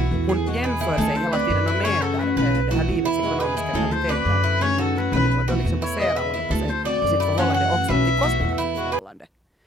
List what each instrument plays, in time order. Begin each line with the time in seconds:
Already playing: steel-string acoustic guitar E3 A3 B3 E4, trumpet E4, cuban tres F#4
0.11 upright bass E2, steel-string acoustic guitar E3 A3 B3 E4
0.29 cuban tres G#4
0.46 steel-string acoustic guitar B2 G#3 B3 E4, trumpet F#4
0.63 trumpet G#4, cuban tres B4
0.80 steel-string acoustic guitar D#3 G#3 B3 E4, cuban tres E4
0.97 upright bass D2, steel-string acoustic guitar D#3 G#3 B3 E4, cuban tres A4
1.15 trumpet C5, muted steel-string acoustic guitar stroke
1.32 steel-string acoustic guitar A3 C4 F#4, trumpet B4, cuban tres D5
1.50 upright bass F#2, steel-string acoustic guitar D3 A3 C4 F#4
1.68 cuban tres E4
1.84 steel-string acoustic guitar C#3 E3 A3 C#4 F#4, cuban tres C#4, trumpet C#5
2.02 cuban tres F#4, trumpet A4
2.19 steel-string acoustic guitar E3 A3 C#4 F#4, trumpet B4
2.37 upright bass B1, steel-string acoustic guitar E3 A3 C#4 F#4, cuban tres B4, trumpet B4
2.54 muted steel-string acoustic guitar stroke
2.71 steel-string acoustic guitar E3 A3 B3 E4, cuban tres F#4
2.88 upright bass E2, steel-string acoustic guitar E3 A3 B3 E4
3.05 cuban tres E4
3.22 steel-string acoustic guitar B2 G#3 B3 E4, trumpet F#4
3.40 trumpet G#4, cuban tres B4
3.56 steel-string acoustic guitar D#3 G#3 B3 E4, cuban tres E4
3.73 upright bass D2, steel-string acoustic guitar D#3 G#3 B3 E4, cuban tres A4
3.91 trumpet C5, muted steel-string acoustic guitar stroke
4.08 steel-string acoustic guitar A3 C4 F#4, trumpet B4, cuban tres D5
4.25 upright bass F#2, steel-string acoustic guitar D3 A3 C4 F#4
4.44 cuban tres E4
4.61 steel-string acoustic guitar C#3 E3 A3 C#4 F#4, cuban tres C#4, trumpet C#5
4.78 cuban tres F#4, trumpet A4
4.95 steel-string acoustic guitar E3 A3 C#4 F#4, trumpet B4
5.12 upright bass B1, steel-string acoustic guitar E3 A3 C#4 F#4, cuban tres B4, trumpet B4
5.31 muted steel-string acoustic guitar stroke
5.48 steel-string acoustic guitar E3 A3 B3 E4, cuban tres F#4
5.64 upright bass E2, steel-string acoustic guitar E3 A3 B3 E4
5.82 cuban tres E4, trumpet C#5
6.00 steel-string acoustic guitar B2 G#3 B3 E4, trumpet D#5
6.16 cuban tres B4, trumpet E5
6.34 steel-string acoustic guitar D#3 G#3 B3 E4, cuban tres E4
6.50 upright bass D2, steel-string acoustic guitar D#3 G#3 B3 E4, cuban tres A4
6.68 trumpet C5, muted steel-string acoustic guitar stroke
6.85 steel-string acoustic guitar A3 C4 F#4, trumpet D5, cuban tres D5
7.02 upright bass F#2, steel-string acoustic guitar D3 A3 C4 F#4
7.20 cuban tres E4
7.37 steel-string acoustic guitar C#3 E3 A3 C#4 F#4, cuban tres C#4, trumpet F#5
7.54 cuban tres F#4, trumpet F#5
7.71 steel-string acoustic guitar E3 A3 C#4 F#4
7.88 upright bass B1, steel-string acoustic guitar E3 A3 C#4 F#4, cuban tres B4, trumpet E5
8.06 muted steel-string acoustic guitar stroke
8.23 steel-string acoustic guitar E3 A3 B3 E4, cuban tres F#4
8.40 upright bass E2, steel-string acoustic guitar E3 A3 B3 E4
8.58 cuban tres E4
8.75 steel-string acoustic guitar B2 G#3 B3 E4, trumpet F#4
8.92 trumpet G#4, cuban tres B4